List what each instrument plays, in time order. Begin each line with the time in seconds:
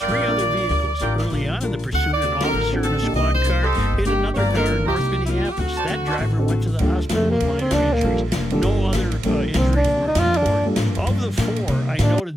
Already playing: trumpet section F4 A#4 D5 G5
0.00 saxophone section D5
0.08 upright bass A#1, hollow-body jazz guitar G3 D4 F4 A#4, open hi-hat
0.27 grand piano A#3 D4 F4 A#4
0.39 hollow-body jazz guitar G3 D4 F4 A#4, closed hi-hat
0.57 open hi-hat
0.69 upright bass D2, hollow-body jazz guitar G3 D4 F4 A#4, open hi-hat
0.99 upright bass A1, hollow-body jazz guitar G3 D4 F4 A#4, trumpet section F4 A#4 D5 G5, closed hi-hat
1.18 snare, open hi-hat
1.30 upright bass A#1, hollow-body jazz guitar G3 D4 F4, open hi-hat
1.34 hollow-body jazz guitar A#4
1.61 hollow-body jazz guitar G3 D4 F4 A#4, closed hi-hat
1.79 open hi-hat
1.91 upright bass D2, hollow-body jazz guitar D3 A3 C4 F#4, saxophone section F#5, open hi-hat
2.13 saxophone section D5
2.22 hollow-body jazz guitar D3 A3 C4 F#4, closed hi-hat
2.41 grand piano C4 D4 F#4 A4, saxophone section A#4, snare, ride
2.53 upright bass A1, hollow-body jazz guitar D3 A3 C4 F#4
2.72 grand piano C4 D4 F#4 A4
2.83 hollow-body jazz guitar D3 A3 C4 F#4, saxophone section A4, closed hi-hat
3.02 grand piano A#3 D4 D#4 G4, open hi-hat
3.13 upright bass C2, hollow-body jazz guitar C3 G3 A#3 D#4, saxophone section D#5, open hi-hat
3.35 saxophone section C5
3.44 hollow-body jazz guitar C3 G3 A#3 D#4, closed hi-hat
3.63 trumpet section G4 C5 D#5 C6, saxophone section A4
3.74 upright bass G1, hollow-body jazz guitar C3 G3 A#3 D#4, open hi-hat
3.94 kick
4.05 hollow-body jazz guitar C3 G3 A#3 D#4, grand piano A#3 D4 D#4 G4, saxophone section G4, closed hi-hat
4.34 upright bass G1, hollow-body jazz guitar G2 F3, trumpet section G4 D5 F5 A#5, saxophone section C#5 D5, open hi-hat
4.38 hollow-body jazz guitar A#3 D4
4.54 grand piano A#3 D4 F4 A4, saxophone section A#4, snare
4.66 hollow-body jazz guitar G2 F3 A#3 D4, closed hi-hat
4.85 upright bass C#2, trumpet section G4 C5 D#5 A#5, saxophone section G4
4.96 upright bass C2, hollow-body jazz guitar C3 G3 A#3 D#4, open hi-hat
5.25 hollow-body jazz guitar C3 G3 A#3, saxophone section E4, closed hi-hat
5.30 hollow-body jazz guitar D#4, saxophone section F4
5.45 muted upright bass stroke, open hi-hat
5.51 saxophone section G4
5.56 upright bass D2, hollow-body jazz guitar D3 A3 C4, saxophone section F#4, open hi-hat
5.61 hollow-body jazz guitar F#4
5.77 trumpet section F#4 C5 D5 A5
5.88 hollow-body jazz guitar D3 A3 C4, closed hi-hat
5.92 hollow-body jazz guitar F#4
6.06 trumpet section F#4 C5 D5 A5, open hi-hat
6.18 upright bass A1, hollow-body jazz guitar D3 A3 C4, open hi-hat
6.22 hollow-body jazz guitar F#4
6.38 grand piano C4 D4 F#4 A4
6.48 hollow-body jazz guitar D3 A3 C4 F#4, closed hi-hat
6.67 open hi-hat
6.79 upright bass D2, hollow-body jazz guitar G2 F3 A#3 D4, grand piano G3 A#3 D4 F4 A4, ride
7.09 upright bass F2, hollow-body jazz guitar G2 F3 A#3 D4, snare, hi-hat pedal, ride
7.14 tenor saxophone A3
7.31 tenor saxophone A#3
7.40 upright bass D#2, hollow-body jazz guitar G2 F3 A#3 D4, ride
7.59 tenor saxophone C4, ride
7.71 upright bass D2, hollow-body jazz guitar G2 F3 A#3 D4, tenor saxophone D4, snare, hi-hat pedal, ride
7.93 tenor saxophone A#3
8.01 upright bass A#1, hollow-body jazz guitar G2 F3 A#3 D4, grand piano G3 A#3 D4 F4 A4, ride
8.32 upright bass F1, hollow-body jazz guitar G2 F3 A#3 D4, snare, hi-hat pedal, ride
8.50 grand piano G3 A#3 D4 F4 A4, ride
8.62 upright bass G1, hollow-body jazz guitar G2 F3 A#3 D4, ride
8.93 upright bass A1, hollow-body jazz guitar G2 F3 A#3 D4, snare, hi-hat pedal, ride
9.12 ride
9.23 upright bass A#1, hollow-body jazz guitar G2 F3 A#3, grand piano G3 A#3 D4 F4 A4, ride
9.28 hollow-body jazz guitar D4
9.54 upright bass C2, hollow-body jazz guitar G2 F3 A#3 D4, tenor saxophone C4, snare, hi-hat pedal, ride
9.73 tenor saxophone D4, ride
9.84 upright bass D2, hollow-body jazz guitar G2 F3 A#3 D4, ride
10.08 tenor saxophone D#4
10.15 upright bass F2, hollow-body jazz guitar G2 F3 A#3 D4, snare, hi-hat pedal, ride
10.19 tenor saxophone F4
10.34 tenor saxophone D4, ride
10.46 upright bass G2, hollow-body jazz guitar G2 F3 A#3 D4, ride
10.65 grand piano G3 A#3 D4 F4 A4
10.76 hollow-body jazz guitar G2 F3 A#3 D4, upright bass A2, snare, hi-hat pedal, ride
10.86 upright bass G2
10.95 upright bass F2, ride
11.06 upright bass G2, hollow-body jazz guitar G2 F3 A#3 D4, ride
11.37 hollow-body jazz guitar G2 F3 A#3 D4, upright bass A#2, snare, hi-hat pedal, ride
11.56 ride
11.68 hollow-body jazz guitar C3 G3 A#3 D#4, upright bass C3, ride
11.99 upright bass A2, hollow-body jazz guitar C3 G3 A#3 D#4, tenor saxophone D4, snare, hi-hat pedal, ride